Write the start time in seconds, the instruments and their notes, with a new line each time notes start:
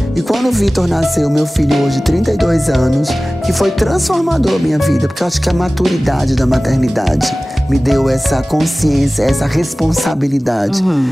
Already playing: grand piano G#4 A4 B4 C#5
0.00 fingered electric bass G#1, grand piano G#3 B3 C#4
0.17 closed hi-hat
0.33 snare, closed hi-hat
0.52 fingered electric bass G#1, closed hi-hat
0.68 fingered electric bass F1, kick, open hi-hat
0.87 closed hi-hat
1.02 grand piano E5, closed hi-hat
1.37 closed hi-hat
1.55 fingered electric bass F1, kick, closed hi-hat
1.71 grand piano E3 G3 A3 F5, snare, closed hi-hat
1.90 muted fingered electric bass stroke
2.06 fingered electric bass E1, kick, closed hi-hat
2.24 closed hi-hat
2.39 fingered electric bass A1, grand piano E5, kick, closed hi-hat
2.67 grand piano B4
2.73 fingered electric bass F1, grand piano C5, kick, closed hi-hat
2.93 closed hi-hat
3.07 fingered electric bass E1, grand piano E3 G3 A3 F5, snare, closed hi-hat
3.28 closed hi-hat
3.42 fingered electric bass E1, grand piano E5, open hi-hat
3.60 grand piano D5, snare, closed hi-hat
3.77 fingered electric bass D2, grand piano C#3 F#3 E4, kick, closed hi-hat
4.13 closed hi-hat
4.31 fingered electric bass C#2, closed hi-hat
4.47 snare, closed hi-hat
4.66 muted fingered electric bass stroke
4.80 fingered electric bass F#2, grand piano C#5, closed hi-hat
5.00 closed hi-hat
5.17 closed hi-hat
5.34 fingered electric bass D2
5.50 fingered electric bass C#2, grand piano F#3 C#4 E4, kick, closed hi-hat
5.68 fingered electric bass C#2, closed hi-hat
5.85 snare, closed hi-hat
6.03 fingered electric bass B1, closed hi-hat
6.19 fingered electric bass G1, closed hi-hat
6.38 fingered electric bass G#1, kick, closed hi-hat
6.52 fingered electric bass A1, grand piano G#3 B3 C#4 E5, kick, closed hi-hat
6.73 closed hi-hat
6.88 closed hi-hat, muted conga
7.06 fingered electric bass G#1, kick, closed hi-hat
7.21 grand piano F#5, snare, closed hi-hat, high conga
7.41 muted fingered electric bass stroke, closed hi-hat
7.57 fingered electric bass C#2, kick, closed hi-hat
7.75 closed hi-hat, low conga
7.90 fingered electric bass A1, grand piano E5, kick, closed hi-hat, muted conga
8.10 closed hi-hat
8.24 fingered electric bass G#1, grand piano C#5, kick, closed hi-hat
8.43 closed hi-hat
8.60 snare, closed hi-hat, high conga
8.79 fingered electric bass G#1, high conga
8.94 fingered electric bass G#1, open hi-hat
9.13 closed hi-hat
9.28 fingered electric bass A1, grand piano B3 C#4 G#4 C#5, kick, closed hi-hat, muted conga
9.48 closed hi-hat
9.63 closed hi-hat, muted conga
9.81 fingered electric bass G#1, closed hi-hat
9.96 grand piano B4, snare, closed hi-hat, high conga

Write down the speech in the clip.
E quando o Vitor nasceu, meu filho hoje, 32 anos, que foi transformador a minha vida, porque eu acho que a maturidade da maternidade me deu essa consciência, essa responsabilidade